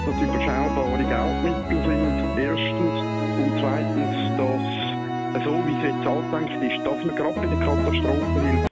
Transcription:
0.00 0.11 B3 soft
0.00 0.13 A5 loud
0.10 0.78 C#2 medium
0.10 0.32 C#4 medium
0.10 0.30 G#4 medium
0.10 0.88 G#5 medium
0.29 0.51 E4 soft
0.29 0.49 C#5 medium
0.47 0.70 C#4 medium
0.47 0.68 G#4 soft
0.67 0.87 E4 soft
0.67 0.84 C#5 soft
0.84 1.55 C#2 medium
0.84 1.08 C#4 medium
0.84 1.06 G#4 medium
0.84 1.64 F#5 medium
1.04 1.28 E4 soft
1.04 1.26 C#5 soft
1.25 1.47 C#4 soft
1.25 1.46 G#4 medium
1.44 1.64 E4 soft
1.44 1.64 C#5 soft
1.64 2.33 C#2 medium
1.64 1.86 C#4 medium
1.64 1.86 G#4 soft
1.64 2.44 E5 medium
1.84 2.05 E4 soft
1.84 2.05 C#5 soft
2.04 2.24 C#4 soft
2.04 2.25 G#4 soft
2.23 2.42 E4 soft
2.23 2.42 C#5 soft
2.42 4.83 A2 medium
2.42 3.20 E4 medium
2.42 3.94 G#4 medium
2.42 3.01 C#5 medium
3.00 3.58 D#5 medium
3.19 4.00 D#4 soft
3.57 3.99 E5 medium
3.97 4.81 C#4 soft
3.97 4.80 F#4 soft
3.97 4.39 F#5 medium
4.37 4.81 G#5 medium
4.81 7.16 B2 soft
4.81 6.48 E4 soft
4.81 6.48 F#4 medium
4.81 6.48 F#5 medium
6.51 7.33 D#4 medium
6.51 7.15 F#4 soft
6.51 7.38 D#5 medium
7.36 8.12 E2 medium
7.36 7.44 G#3 medium
7.36 8.01 E4 medium
7.36 8.01 E5 medium
7.78 7.86 G#3 soft
8.00 8.24 D#4 medium
8.00 8.25 D#5 medium
8.21 8.67 E2 medium
8.21 8.29 G#3 medium
8.21 8.45 E4 medium
8.21 8.46 E5 medium
8.43 8.67 G#4 medium
8.43 8.66 G#5 medium
8.64 8.67 G#3 medium

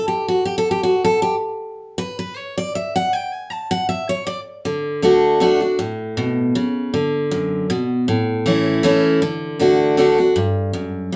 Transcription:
0.08 0.28 G4 medium
0.28 0.45 F#4 medium
0.45 0.57 G4 medium
0.58 0.70 A4 medium
0.71 0.83 G4 medium
0.83 1.04 F#4 medium
1.05 1.22 A4 loud
1.22 1.35 G4 medium
1.98 2.18 B4 loud
2.19 2.37 B4 medium
2.37 2.57 C#5 medium
2.58 2.74 D5 loud
2.75 2.95 E5 medium
2.96 3.13 F#5 loud
3.13 3.33 G5 loud
3.33 3.50 G#5 loud
3.50 3.70 A5 loud
3.71 3.88 F#5 loud
3.89 4.09 E5 medium
4.09 4.26 C#5 medium
4.27 4.39 D5 loud
4.65 5.01 D3 medium
5.02 5.39 D3 medium
5.02 5.39 A3 medium
5.02 5.40 D4 medium
5.02 5.40 F#4 medium
5.40 5.60 D3 medium
5.40 5.61 A3 medium
5.40 5.61 D4 loud
5.40 5.59 F#4 medium
5.60 5.79 D4 medium
5.60 5.78 F#4 medium
5.79 6.52 A2 medium
6.17 6.53 B2 medium
6.55 6.92 C#3 medium
6.94 7.66 D3 medium
7.31 7.68 F#2 medium
7.70 8.06 B2 medium
8.08 8.80 A2 medium
8.46 8.82 E3 medium
8.46 8.82 A3 medium
8.46 8.83 C#4 medium
8.46 8.83 E4 medium
8.83 9.20 E3 medium
8.83 9.20 A3 medium
8.83 9.20 C#4 loud
8.83 9.21 E4 loud
9.22 9.58 D3 medium
9.59 9.96 D3 medium
9.59 9.96 A3 medium
9.59 9.97 D4 medium
9.59 9.97 F#4 loud
9.97 10.17 D3 medium
9.97 10.18 A3 medium
9.97 10.18 D4 loud
9.97 10.17 F#4 medium
10.18 10.36 D4 soft
10.18 10.35 F#4 medium
10.36 10.73 G2 medium
10.73 11.10 F#2 medium
11.12 11.16 G2 medium

